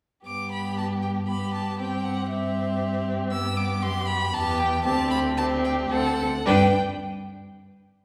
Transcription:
0.26 1.76 G2 soft
0.26 1.25 B3 soft
0.26 1.25 G4 soft
0.26 0.50 D6 medium
0.52 0.77 B5 medium
0.78 0.86 A5 medium
1.03 1.11 G5 soft
1.27 1.81 B3 soft
1.27 1.79 G4 soft
1.27 1.53 B5 medium
1.54 1.79 A5 medium
1.79 3.29 G2 soft
1.79 2.30 C4 soft
1.79 2.29 G4 soft
1.79 2.07 G5 medium
2.05 2.30 F#5 medium
2.30 3.33 C4 soft
2.30 3.30 G4 soft
2.30 3.05 E5 medium
3.32 3.84 G2 medium
3.32 4.34 B3 medium
3.32 4.32 G4 medium
3.32 3.59 E6 medium
3.57 3.84 D6 medium
3.83 4.34 F#2 medium
3.83 4.09 C6 medium
4.07 4.35 B5 medium
4.33 4.87 E2 medium
4.33 4.85 B3 medium
4.33 4.84 G4 medium
4.33 4.61 A5 medium
4.59 4.84 G5 medium
4.85 5.91 D2 medium
4.85 5.37 C4 medium
4.85 5.37 G4 medium
4.85 5.10 A5 medium
5.11 5.19 B5 medium
5.38 5.90 C4 medium
5.38 5.93 G4 medium
5.38 5.46 A5 medium
5.65 5.73 G5 medium
5.91 6.24 D2 medium
5.91 6.24 C4 medium
5.91 6.25 A4 medium
5.91 6.45 F#5 medium
6.46 6.76 G2 medium
6.46 6.76 D4 medium
6.46 6.76 B4 medium
6.46 6.76 G5 medium

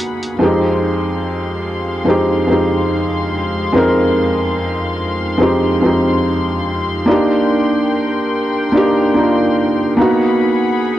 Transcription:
0.00 0.43 A#3 medium
0.00 0.43 B3 medium
0.00 0.43 D#4 medium
0.00 0.36 F#4 medium
0.00 0.37 G#4 medium
0.00 0.43 G#4 medium
0.00 0.37 F#5 medium
0.00 0.37 B5 medium
0.23 closed hi-hat soft
0.39 1.98 F2 medium
0.39 1.99 G#3 medium
0.39 7.04 G#3 medium
0.39 2.00 C4 medium
0.39 7.04 F5 medium
0.39 9.95 C6 medium
0.43 2.00 D#4 medium
0.43 2.01 G4 medium
2.05 2.45 F2 medium
2.05 2.46 G#3 medium
2.05 2.47 C4 medium
2.05 2.47 D#4 medium
2.10 2.48 G4 loud
2.47 3.67 F2 medium
2.47 3.68 G#3 medium
2.47 3.68 C4 medium
2.47 3.69 D#4 medium
2.52 3.70 G4 medium
3.73 5.32 F2 medium
3.73 5.33 G#3 medium
3.73 5.33 C4 medium
3.73 5.34 D#4 medium
3.77 5.34 A#4 loud
5.38 5.79 F2 medium
5.38 5.79 G#3 medium
5.38 5.80 C4 medium
5.38 5.81 D#4 medium
5.42 5.81 G4 loud
5.82 7.01 F2 medium
5.82 7.02 G#3 medium
5.82 7.02 C4 medium
5.82 7.03 D#4 medium
5.86 7.03 G4 medium
7.06 8.65 A#3 medium
7.06 8.66 D4 medium
7.06 8.67 D#4 medium
7.06 9.96 A#4 medium
7.06 9.96 G5 medium
7.11 8.68 G4 loud
8.72 9.13 A#3 medium
8.72 9.14 D4 medium
8.72 9.14 D#4 medium
8.77 9.15 G4 loud
9.14 9.95 A#3 medium
9.14 9.99 D4 medium
9.14 9.98 D#4 medium
9.19 10.01 F4 medium
9.97 10.99 A#3 medium
9.97 10.99 B3 medium
9.97 10.99 D#4 medium
9.97 10.99 G#4 medium
9.97 10.99 F#5 medium
9.97 10.99 B5 medium
10.01 10.99 F#4 loud

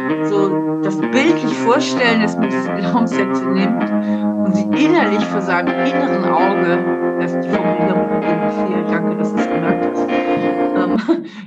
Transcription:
0.10 1.02 D#3 loud
1.03 1.25 A#2 medium
1.28 1.49 D#3 medium
1.51 1.96 C3 medium
1.97 2.42 F2 loud
2.43 2.65 C3 loud
2.65 3.11 F2 loud
3.12 3.57 C3 loud
3.57 3.80 F2 loud
3.81 4.73 G#2 loud
4.73 4.96 D#3 loud
4.97 5.20 G#2 loud
5.21 5.67 F2 loud
5.67 6.35 F3 medium
5.67 6.36 C4 medium
5.67 6.36 F4 medium
5.67 6.36 G4 medium
6.37 7.53 F3 medium
6.37 7.53 C4 medium
6.37 7.53 F4 medium
6.37 7.52 G4 medium
7.53 8.22 G#3 medium
7.53 8.23 A#3 medium
7.53 8.21 D#4 medium
7.53 8.21 G#4 medium
8.22 9.38 G#3 medium
8.22 9.38 A#3 medium
8.22 9.38 D#4 medium
8.22 9.37 G#4 medium
9.37 10.07 A#2 medium
9.37 10.07 D3 medium
9.37 10.08 A#3 medium
9.37 10.08 C4 medium
9.37 10.08 F4 loud
10.08 10.96 A#2 medium
10.08 10.96 D3 medium
10.08 10.96 A#3 medium
10.08 10.96 C4 medium
10.08 10.96 F4 medium

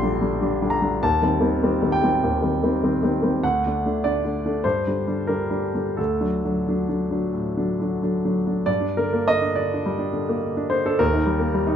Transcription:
0.00 1.04 A#1 medium
0.00 0.02 D3 soft
0.00 0.19 D3 soft
0.00 0.03 G3 soft
0.00 0.20 G3 soft
0.00 0.03 D4 soft
0.00 0.20 D4 soft
0.00 1.04 G5 medium
0.00 0.71 C6 medium
0.21 0.38 D3 soft
0.21 0.39 G3 soft
0.21 0.39 D4 soft
0.41 0.59 D3 soft
0.41 0.59 G3 soft
0.41 0.59 D4 soft
0.61 0.79 D3 soft
0.61 0.79 G3 soft
0.61 0.80 D4 soft
0.70 1.01 A#5 medium
0.82 1.00 D3 soft
0.82 1.00 G3 soft
0.82 1.01 D4 soft
1.03 1.22 D#2 soft
1.03 1.94 A5 medium
1.22 1.39 D#3 soft
1.22 1.40 G3 soft
1.22 1.41 C4 soft
1.41 1.60 D#3 soft
1.41 1.60 G3 soft
1.41 1.61 C4 soft
1.63 1.81 D#3 soft
1.63 1.80 G3 soft
1.63 1.81 C4 soft
1.82 2.01 D#3 soft
1.82 2.01 G3 soft
1.82 2.01 C4 soft
1.92 3.42 G5 medium
2.03 2.21 D#3 soft
2.03 2.22 G3 soft
2.03 2.22 C4 soft
2.24 2.43 D#2 soft
2.42 2.61 D#3 soft
2.42 2.61 G3 soft
2.42 2.61 C4 soft
2.63 2.81 D#3 soft
2.63 2.81 G3 soft
2.63 2.82 C4 soft
2.83 3.00 D#3 soft
2.83 3.00 G3 soft
2.83 3.01 C4 soft
3.03 3.20 D#3 soft
3.03 3.21 G3 soft
3.03 3.21 C4 soft
3.23 3.40 D#3 soft
3.23 3.41 G3 soft
3.23 3.41 C4 soft
3.43 3.63 D2 soft
3.43 4.05 F#5 medium
3.65 3.83 D3 soft
3.65 3.83 A3 soft
3.65 3.84 D4 soft
3.85 4.03 D3 soft
3.85 4.03 A3 soft
3.85 4.03 D4 soft
4.04 4.23 D3 soft
4.04 4.23 A3 soft
4.04 4.23 D4 soft
4.04 4.64 D5 medium
4.24 4.42 D3 soft
4.24 4.42 A3 soft
4.24 4.42 D4 soft
4.45 4.63 D3 soft
4.45 4.64 A3 soft
4.45 4.63 D4 soft
4.64 4.85 G2 soft
4.64 5.29 C5 medium
4.87 5.05 D3 soft
4.87 5.06 G3 soft
4.87 5.06 D4 soft
5.07 5.26 D3 soft
5.07 5.27 G3 soft
5.07 5.27 D4 soft
5.27 5.48 D3 soft
5.27 5.48 G3 soft
5.27 5.49 D4 soft
5.27 5.97 A#4 medium
5.50 5.71 D3 soft
5.50 5.71 G3 soft
5.50 5.71 D4 soft
5.74 5.95 D3 soft
5.74 5.95 G3 soft
5.74 5.96 D4 soft
5.97 6.21 D2 soft
5.97 8.36 A4 soft
6.21 6.42 D3 soft
6.21 6.42 F#3 soft
6.21 6.42 D4 soft
6.44 6.65 D3 soft
6.44 6.65 F#3 soft
6.44 6.65 D4 soft
6.67 6.87 D3 soft
6.67 6.87 F#3 soft
6.67 6.88 D4 soft
6.88 7.09 D3 soft
6.88 7.09 F#3 soft
6.88 7.10 D4 soft
7.11 7.31 D3 soft
7.11 7.32 F#3 soft
7.11 7.32 D4 soft
7.33 7.56 A2 soft
7.57 7.77 D3 soft
7.57 7.77 F#3 soft
7.57 7.78 D4 soft
7.80 8.00 D3 soft
7.80 8.00 F#3 soft
7.80 8.01 D4 soft
8.02 8.23 D3 soft
8.02 8.23 F#3 soft
8.02 8.23 D4 soft
8.25 8.45 D3 soft
8.25 8.45 F#3 soft
8.25 8.45 D4 soft
8.46 8.66 D3 soft
8.46 8.65 F#3 soft
8.46 8.66 D4 soft
8.66 9.80 G2 soft
8.66 8.97 D5 medium
8.81 9.05 D4 soft
8.97 9.22 D3 soft
8.97 9.27 A#4 medium
9.13 9.36 A#3 soft
9.28 9.51 D3 soft
9.28 9.56 D#5 medium
9.42 9.65 D4 soft
9.55 9.79 D3 soft
9.55 10.71 D5 medium
9.74 9.95 D4 soft
9.86 10.08 G3 soft
9.99 10.22 D4 soft
10.13 10.36 D3 soft
10.29 10.51 A#3 soft
10.43 10.66 D3 soft
10.57 10.80 D4 soft
10.70 10.94 D3 soft
10.70 10.85 C5 medium
10.86 11.00 D4 soft
10.86 11.00 A4 medium
10.99 11.75 D#2 medium
10.99 11.75 A#4 medium
11.14 11.36 D#4 soft
11.26 11.49 G3 soft
11.39 11.62 A#3 soft
11.54 11.75 G3 soft
11.67 11.75 D#4 soft

